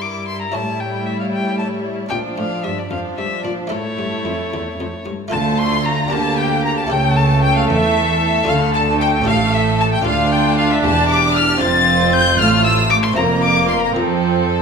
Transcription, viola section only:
Already playing: G3
0.54 G3
2.11 F3
2.91 F3
3.72 A3
5.33 A3
6.12 A#3
6.91 A3
8.48 A3
10.06 D4
11.61 C4
12.39 A3
13.17 A#3
13.95 C4

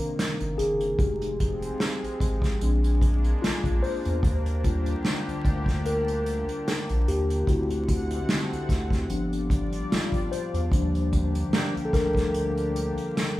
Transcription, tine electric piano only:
Already playing: D#3 A#3 D4 A#4
0.58 G#4
0.99 G#3 D#4 G4
2.61 G#3 C4 D4
3.42 F4
3.83 C5
4.64 G3 D4 F4
5.86 A#4
7.08 G4
7.48 C4 E4 F#4
9.10 F3 B3 D4
9.92 F4
10.32 C5
10.72 F3 G3 D4
11.85 A4
11.93 F3 G3 D4 A#4

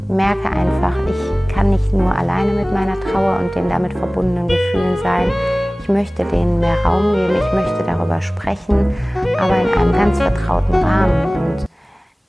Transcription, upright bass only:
Already playing: G#1
0.23 A1
0.51 C2
1.03 D2
1.30 F#1
1.56 G1
2.09 C2
2.62 G1
3.14 F#1
3.69 C#2
4.22 B1
4.48 F#2
4.75 F#1
5.17 G#1
5.26 A#1
5.79 D#2
6.33 G#1
6.86 D#2
7.38 B1
7.64 A1
7.91 F#2
8.44 E2
8.60 muted upright bass stroke
8.70 C#2
8.96 B1
9.22 A1
9.49 G#1
9.66 muted upright bass stroke
9.76 A#1
10.02 C#2
10.28 A1
10.54 F#1
10.81 G#1
11.08 B1
11.24 muted upright bass stroke
11.34 C#2
11.62 D2

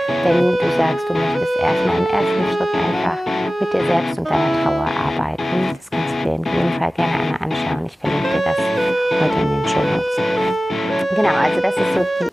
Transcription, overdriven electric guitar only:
0.09 C#3 B3 E4 G#4
0.62 C#3 B3 E4 G#4
1.15 C#3 B3 E4 G#4
1.68 F#3 C#4 E4 A4
2.20 F#3 C#4 E4 A4
2.74 F#3 C#4 E4 A4
3.27 F#3 C#4 E4 A4
3.80 C#3 B3 E4 G#4
4.33 C#3 B3 E4 G#4
4.87 C#3 B3 E4 G#4
5.39 C#3 B3 E4 G#4
5.93 C#3 B3 E4 G#4
6.46 C#3 B3 E4 G#4
6.99 C#3 B3 E4 G#4
7.51 C#3 B3 E4 G#4
8.05 F#3 C#4 E4 A4
8.58 F#3 C#4 E4 A4
9.11 F#3 C#4 E4 A4
9.64 F#3 C#4 E4 A4
10.18 F#3 C#4 E4 A4
10.70 F#3 C#4 E4 A4
11.24 F#3 C#4 E4 A4
11.77 F#3 C#4 E4 A4

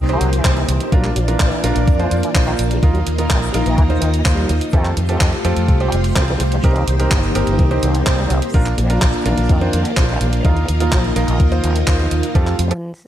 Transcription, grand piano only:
0.09 C4 D#4 G4 C5
0.45 C4 D#4 G4 C5
0.92 A#3 D4 F4 A#4
1.28 A#3 D4 F4 A#4
1.64 A#3 D4 F4 A#4
1.99 A#3 D4 F4 C5
2.35 A#3 D4 F4 C5
2.83 A#3 D#4 F4 A#4
3.18 A#3 D#4 F4 A#4
3.54 A#3 D#4 F4 A#4
3.90 A#3 D#4 F4 C5
4.26 A#3 D#4 F4 C5
4.73 C4 F4 G4 A4
5.09 C4 F4 G4 A4
5.45 C4 F4 G4 A4
5.80 C4 F4 G4 C5
6.16 C4 F4 G4 C5
6.64 C4 D#4 G4 A#4
7.00 C4 D#4 G4 A#4
7.35 C4 D#4 G4 A#4
7.71 C4 D#4 G4 C5
8.07 C4 D#4 G4 C5
8.54 A#3 D4 F4 A#4
8.90 A#3 D4 F4 A#4
9.26 A#3 D4 F4 A#4
9.61 A#3 D4 F4 C5
9.97 A#3 D4 F4 C5
10.45 A#3 D#4 F4 A#4
10.80 A#3 D#4 F4 A#4
11.16 A#3 D#4 F4 A#4
11.52 A#3 D#4 F4 C5
11.88 A#3 D#4 F4 C5
12.35 C4 F4 G4 A4
12.71 C4 F4 G4 A4

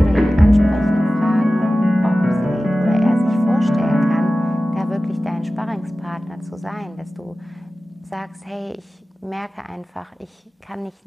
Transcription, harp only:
Already playing: E3 G#3 B3 D4 E4
0.18 B3
0.38 G#3
0.59 F#2
0.79 E3
1.00 F#3
1.20 A3
1.41 C#4
1.61 A3
1.82 F#3
2.03 E3
2.23 B2
2.44 D3
2.64 F#3
2.85 A3
3.05 B3
3.26 A3
3.46 F#3
3.67 D3
3.82 E3
3.86 F#3
3.90 A3 C#4

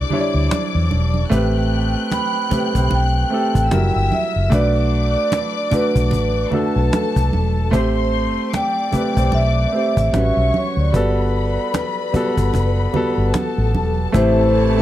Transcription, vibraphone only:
2.13 B5
2.94 G5
3.57 G5
4.14 E5
4.54 D5
5.18 D5
5.75 B4
8.56 G5
9.34 E5
9.99 E5
10.56 C#5
10.80 D5
14.16 C5

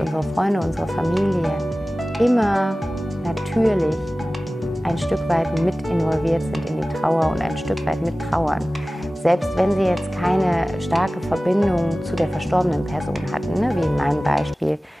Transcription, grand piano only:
Already playing: D5
0.89 B4
1.44 D5
1.99 E5
2.55 D5
3.37 B4
3.64 B4
5.01 D5
5.84 A4
6.94 B4
7.22 C#5
9.42 D5
10.24 A4
11.34 B4
11.61 C#5
13.76 C#5
13.82 B4

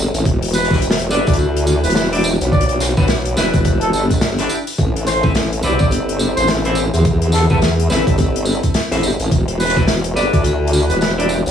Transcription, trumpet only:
0.54 B4
1.10 D5
1.27 D5
1.84 B4
1.95 B4
2.51 D5
2.68 D5
3.36 B4
3.54 B4
3.81 A4
3.93 A4
5.07 C5
5.64 D5
5.80 D5
6.36 C5
7.34 A4
7.51 A4
9.59 B4
10.16 D5
10.33 D5
10.89 B4
11.00 B4

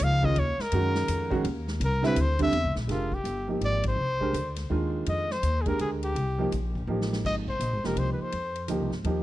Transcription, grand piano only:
Already playing: F3 A#3 D#4 G#4
0.23 D#3 G#3 C#4 F4
0.72 D#3 G#3 C#4 F#4
1.30 D#3 G#3 C#4 F#4
2.02 D3 G3 C4 E4
2.39 D3 G3 C4 D4
2.88 G#3 D4 G4 A#4
3.48 F3 A#3 D#4 G4
4.21 G#3 D4 G4 A#4
4.70 D#3 G#3 D4 F4
5.66 G#3 D4 G4 A#4
6.38 F3 A#3 D#4 G4
6.88 F3 A#3 D#4 G4
7.84 F3 A#3 D#4 G4
8.68 F3 A#3 D#4 G4
9.05 F3 A#3 D#4 G4

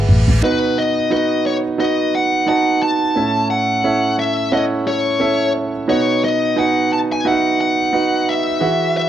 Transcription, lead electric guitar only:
0.44 B4
0.78 D#5
1.12 D#5
1.46 C#5
1.80 D#5
2.15 F#5
2.49 F#5
2.83 A5
3.50 F#5
4.19 E5
4.53 D#5
4.88 C#5
5.90 C#5
6.24 D#5
6.59 F#5
6.93 A5
7.12 G#5
7.27 F#5
7.61 F#5
8.29 E5
8.97 E5

